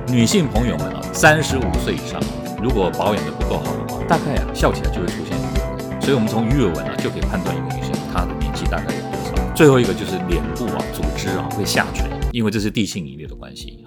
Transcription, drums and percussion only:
0.08 closed hi-hat
0.31 cross-stick, closed hi-hat
0.55 kick, closed hi-hat
0.79 closed hi-hat
1.02 closed hi-hat
1.26 high tom
1.50 mid tom
1.62 floor tom
1.74 kick, crash
1.98 closed hi-hat
2.22 snare, closed hi-hat, tambourine
2.46 closed hi-hat
2.70 kick, closed hi-hat
2.93 closed hi-hat
3.06 closed hi-hat
3.17 snare, closed hi-hat, tambourine
3.41 kick, open hi-hat
3.53 closed hi-hat
3.65 closed hi-hat
3.89 closed hi-hat
4.12 snare, closed hi-hat, tambourine
4.36 kick, closed hi-hat
4.60 kick, closed hi-hat
4.84 kick, closed hi-hat
5.08 snare, closed hi-hat, tambourine
5.32 open hi-hat
5.56 kick, closed hi-hat
5.79 closed hi-hat
6.03 snare, closed hi-hat, tambourine
6.27 closed hi-hat
6.51 kick, closed hi-hat
6.75 closed hi-hat
6.98 snare, closed hi-hat, tambourine
7.22 kick, open hi-hat
7.46 closed hi-hat
7.70 closed hi-hat
7.93 snare, closed hi-hat, tambourine
8.18 kick, closed hi-hat
8.41 kick, closed hi-hat
8.65 kick, closed hi-hat
8.78 closed hi-hat
8.89 snare, closed hi-hat, tambourine
9.13 open hi-hat
9.25 closed hi-hat
9.37 kick, closed hi-hat
9.60 closed hi-hat
9.84 snare, closed hi-hat, tambourine
10.08 closed hi-hat
10.32 kick, closed hi-hat
10.56 closed hi-hat
10.68 closed hi-hat
10.79 snare, closed hi-hat, tambourine
11.03 kick, open hi-hat
11.15 closed hi-hat
11.27 closed hi-hat
11.51 closed hi-hat
11.75 snare, closed hi-hat, tambourine
11.99 kick, closed hi-hat
12.22 kick, closed hi-hat

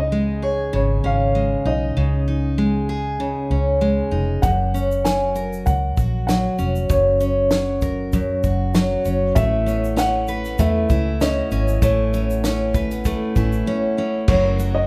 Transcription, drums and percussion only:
4.43 kick, shaker
4.75 shaker
4.91 shaker
5.05 snare, shaker
5.36 shaker
5.53 shaker
5.66 kick, shaker
5.97 kick, shaker
6.29 snare, shaker
6.59 shaker
6.75 shaker
6.90 kick, shaker
7.21 shaker
7.51 snare, shaker
7.82 kick, shaker
8.13 kick, shaker
8.43 kick, shaker
8.74 snare, shaker
9.05 shaker
9.36 kick, shaker
9.68 shaker
9.84 shaker
9.97 snare, shaker
10.28 shaker
10.45 shaker
10.58 kick, shaker
10.90 kick, shaker
11.21 snare, shaker
11.51 shaker
11.68 shaker
11.82 kick, shaker
12.14 shaker
12.30 shaker
12.44 snare, shaker
12.74 kick, shaker
12.91 shaker
13.05 kick, shaker
13.36 kick, shaker
13.53 shaker
14.28 kick, crash
14.59 shaker

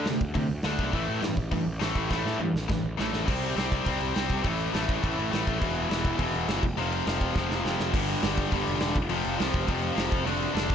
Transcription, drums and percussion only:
0.05 snare, open hi-hat
0.21 kick
0.34 kick, open hi-hat
0.63 snare, open hi-hat
0.79 kick
0.93 kick, open hi-hat
1.22 snare, open hi-hat
1.37 kick
1.51 kick, open hi-hat
1.81 snare, open hi-hat
1.96 kick
2.11 kick, snare
2.27 snare
2.56 snare
2.70 kick, snare
2.99 snare
3.13 snare
3.28 kick, crash
3.42 crash
3.58 snare, crash
3.72 kick, crash
3.86 kick, crash
4.01 crash
4.16 snare, crash
4.29 kick, crash
4.44 kick, crash
4.60 crash
4.74 snare, crash
4.89 kick, crash
5.04 kick, crash
5.19 crash
5.33 snare, crash
5.47 kick, crash
5.62 kick, crash
5.76 crash
5.91 snare, crash
6.05 kick, crash
6.19 kick, crash
6.34 crash
6.48 snare, crash
6.63 kick, crash
6.78 crash
6.93 crash
7.07 snare, crash
7.21 kick, crash
7.36 kick, snare
7.51 snare
7.66 snare
7.80 snare
7.94 kick, crash
8.07 crash
8.22 snare, crash
8.38 kick, crash
8.52 kick, crash
8.67 crash
8.80 snare, crash
8.96 kick, crash
9.09 crash
9.24 crash
9.40 snare, crash
9.54 kick, crash
9.68 kick, crash
9.82 crash
9.97 snare, crash
10.12 kick, crash
10.27 crash
10.43 crash
10.56 snare, crash
10.70 kick, crash

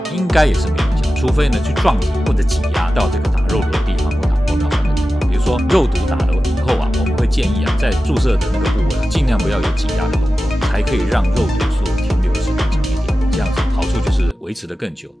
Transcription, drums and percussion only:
0.05 open hi-hat
0.18 closed hi-hat
0.30 kick, closed hi-hat
0.42 closed hi-hat, claves
0.54 open hi-hat
0.67 closed hi-hat
0.79 kick, clap, closed hi-hat, claves
0.92 closed hi-hat, mid tom
1.03 open hi-hat
1.16 closed hi-hat, claves
1.28 kick, closed hi-hat
1.41 closed hi-hat
1.53 open hi-hat, mid tom, claves
1.65 closed hi-hat
1.77 kick, clap, closed hi-hat
1.90 closed hi-hat, claves
2.02 open hi-hat
2.14 closed hi-hat
2.26 kick, closed hi-hat, claves
2.39 closed hi-hat
2.51 open hi-hat
2.64 closed hi-hat, claves
2.76 kick, clap, closed hi-hat
2.88 closed hi-hat
3.00 open hi-hat, claves
3.13 closed hi-hat
3.25 kick, closed hi-hat
3.37 closed hi-hat, claves
3.49 open hi-hat, mid tom
3.62 closed hi-hat
3.74 kick, clap, closed hi-hat, claves
3.87 closed hi-hat
3.99 open hi-hat
4.11 closed hi-hat, claves
4.23 kick, closed hi-hat
4.36 closed hi-hat
4.48 open hi-hat, claves
4.60 closed hi-hat
4.72 kick, clap, closed hi-hat
4.85 closed hi-hat, mid tom, claves
4.97 open hi-hat
5.10 closed hi-hat
5.21 kick, closed hi-hat, claves
5.34 closed hi-hat
5.46 open hi-hat, mid tom
5.59 closed hi-hat, claves
5.71 kick, clap, closed hi-hat
5.83 closed hi-hat
5.95 open hi-hat, claves
6.08 closed hi-hat
6.20 kick, closed hi-hat
6.33 closed hi-hat, claves
6.45 open hi-hat
6.57 closed hi-hat
6.69 kick, clap, closed hi-hat, claves
6.82 closed hi-hat
6.94 open hi-hat
7.06 closed hi-hat, claves
7.18 kick, closed hi-hat
7.31 closed hi-hat
7.43 open hi-hat, mid tom, claves
7.55 closed hi-hat
7.67 kick, clap, closed hi-hat
7.80 closed hi-hat, claves
7.92 open hi-hat
8.05 closed hi-hat
8.17 kick, closed hi-hat, ride
8.29 closed hi-hat, claves
8.41 open hi-hat, ride
8.54 closed hi-hat
8.66 kick, clap, closed hi-hat, ride, claves
8.79 closed hi-hat, mid tom
8.90 open hi-hat, ride
9.03 closed hi-hat, claves
9.15 kick, closed hi-hat, ride
9.28 closed hi-hat
9.40 open hi-hat, mid tom, ride, claves
9.52 closed hi-hat
9.64 kick, clap, closed hi-hat, ride
9.77 closed hi-hat, claves
9.89 open hi-hat, ride
10.01 closed hi-hat
10.13 kick, closed hi-hat, ride, claves
10.26 closed hi-hat
10.38 open hi-hat, ride
10.51 closed hi-hat, claves
10.63 kick, clap, closed hi-hat, ride
10.75 closed hi-hat
10.87 open hi-hat, ride, claves
11.00 closed hi-hat
11.12 kick, closed hi-hat, ride
11.24 closed hi-hat, claves
11.36 open hi-hat, mid tom, ride
11.49 closed hi-hat
11.61 kick, clap, closed hi-hat, ride, claves
11.74 closed hi-hat
11.86 open hi-hat, ride
11.98 closed hi-hat, claves
12.10 kick, closed hi-hat, ride
12.23 closed hi-hat
12.35 open hi-hat, ride, claves
12.47 closed hi-hat
12.59 kick, clap, closed hi-hat, ride
12.72 closed hi-hat, mid tom, claves
12.84 open hi-hat, ride
12.97 closed hi-hat
13.08 kick, closed hi-hat, ride, claves
13.21 closed hi-hat
13.33 open hi-hat, mid tom, ride
13.46 closed hi-hat, claves
13.58 kick, clap, closed hi-hat, ride
13.70 closed hi-hat
13.82 open hi-hat, ride, claves
13.95 closed hi-hat
14.07 kick, closed hi-hat, ride
14.20 closed hi-hat, claves

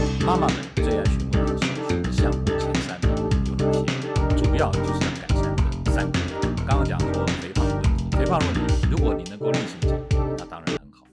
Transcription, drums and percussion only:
0.06 closed hi-hat
0.21 closed hi-hat
0.35 closed hi-hat
0.49 snare, closed hi-hat
0.63 closed hi-hat
0.77 kick, closed hi-hat
0.91 closed hi-hat
1.05 kick, closed hi-hat
1.20 closed hi-hat
1.33 kick, closed hi-hat
1.47 closed hi-hat
1.62 snare, closed hi-hat
1.75 closed hi-hat
1.89 closed hi-hat
2.04 closed hi-hat
2.18 kick, closed hi-hat
2.32 closed hi-hat
2.47 closed hi-hat
2.61 closed hi-hat
2.75 snare, closed hi-hat
2.89 closed hi-hat
3.02 kick, closed hi-hat
3.17 closed hi-hat
3.31 kick, closed hi-hat
3.46 closed hi-hat
3.59 closed hi-hat
3.73 closed hi-hat
3.88 snare, closed hi-hat
4.02 closed hi-hat
4.16 kick, closed hi-hat
4.30 kick, closed hi-hat
4.44 kick, closed hi-hat
4.59 closed hi-hat
4.73 closed hi-hat
4.88 closed hi-hat
5.01 snare, closed hi-hat
5.16 closed hi-hat
5.29 kick, closed hi-hat
5.43 closed hi-hat
5.58 kick, closed hi-hat
5.72 closed hi-hat
5.86 kick, closed hi-hat
6.00 closed hi-hat
6.14 snare, closed hi-hat
6.28 closed hi-hat
6.42 closed hi-hat
6.57 closed hi-hat
6.71 kick, closed hi-hat
6.85 closed hi-hat
7.00 closed hi-hat
7.14 closed hi-hat
7.28 snare, closed hi-hat
7.42 closed hi-hat
7.55 kick, open hi-hat
7.70 closed hi-hat
7.84 kick, closed hi-hat
7.98 closed hi-hat
8.12 kick, closed hi-hat
8.26 closed hi-hat
8.41 snare, closed hi-hat
8.54 closed hi-hat
8.69 kick, open hi-hat
8.83 kick, closed hi-hat
8.97 kick, closed hi-hat
9.26 closed hi-hat
9.54 snare, closed hi-hat
9.82 kick, closed hi-hat
10.11 kick, closed hi-hat
10.39 closed hi-hat
10.67 snare, closed hi-hat

